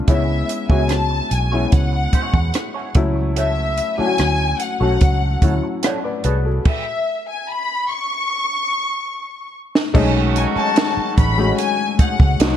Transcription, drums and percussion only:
0.08 kick, closed hi-hat
0.49 closed hi-hat
0.70 kick
0.89 cross-stick, closed hi-hat
1.31 closed hi-hat
1.72 kick, closed hi-hat
2.13 kick, closed hi-hat
2.34 kick
2.54 cross-stick, closed hi-hat
2.95 kick, closed hi-hat
3.36 closed hi-hat
3.77 closed hi-hat
4.18 cross-stick, closed hi-hat
4.60 closed hi-hat
5.01 kick, closed hi-hat
5.42 kick, closed hi-hat
5.83 cross-stick, closed hi-hat
6.24 closed hi-hat
6.65 kick, crash
9.75 snare
9.95 kick, crash
10.36 closed hi-hat
10.76 snare, closed hi-hat
11.18 kick, closed hi-hat
11.58 closed hi-hat
11.99 kick, closed hi-hat
12.20 kick
12.40 snare, closed hi-hat

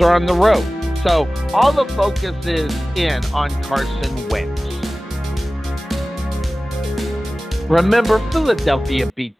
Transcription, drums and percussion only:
0.01 kick, closed hi-hat
0.28 kick, closed hi-hat
0.42 closed hi-hat
0.54 snare, closed hi-hat
0.82 closed hi-hat
0.96 closed hi-hat
1.09 kick, closed hi-hat
1.36 closed hi-hat
1.49 closed hi-hat
1.62 snare, closed hi-hat
1.89 closed hi-hat
2.02 closed hi-hat
2.16 kick, closed hi-hat
2.42 closed hi-hat
2.57 closed hi-hat
2.69 snare, closed hi-hat
2.96 closed hi-hat
3.10 closed hi-hat
3.23 kick, closed hi-hat
3.49 closed hi-hat
3.63 closed hi-hat
3.76 snare, closed hi-hat
4.03 kick, closed hi-hat
4.17 closed hi-hat
4.30 kick, closed hi-hat
4.57 kick, closed hi-hat
4.70 closed hi-hat
4.83 snare, closed hi-hat
5.11 closed hi-hat
5.24 closed hi-hat
5.37 kick, closed hi-hat
5.64 closed hi-hat
5.77 closed hi-hat
5.90 snare, closed hi-hat
6.17 closed hi-hat
6.32 closed hi-hat
6.44 kick, closed hi-hat
6.71 closed hi-hat
6.84 closed hi-hat
6.98 snare, closed hi-hat
7.25 closed hi-hat
7.39 closed hi-hat
7.51 kick, closed hi-hat
7.78 closed hi-hat
7.91 closed hi-hat
8.05 snare, closed hi-hat
8.32 kick, closed hi-hat
8.45 closed hi-hat
8.59 kick, closed hi-hat
8.85 kick, closed hi-hat
8.99 closed hi-hat

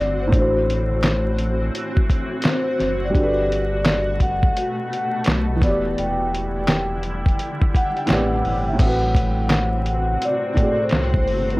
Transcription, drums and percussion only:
0.32 kick, closed hi-hat
0.70 closed hi-hat
1.02 snare, clap, closed hi-hat
1.38 closed hi-hat
1.75 closed hi-hat
1.97 kick
2.10 kick, closed hi-hat
2.42 snare, clap, closed hi-hat
2.80 snare, closed hi-hat
3.15 kick, closed hi-hat
3.52 closed hi-hat
3.85 snare, clap, closed hi-hat
4.20 kick, closed hi-hat
4.43 kick
4.57 closed hi-hat
4.93 closed hi-hat
5.24 snare, clap, closed hi-hat
5.62 kick, snare, closed hi-hat
5.98 closed hi-hat
6.34 closed hi-hat
6.67 snare, clap, closed hi-hat
7.03 closed hi-hat
7.26 kick, closed hi-hat
7.39 closed hi-hat
7.62 kick
7.75 kick, closed hi-hat
7.97 closed hi-hat
8.07 snare, clap, closed hi-hat
8.45 open hi-hat
8.79 kick, closed hi-hat, crash
9.15 kick, closed hi-hat
9.50 snare, clap, closed hi-hat
9.86 closed hi-hat
10.22 closed hi-hat
10.57 kick, closed hi-hat
10.89 snare, clap, closed hi-hat
11.14 kick
11.27 open hi-hat
11.50 closed hi-hat

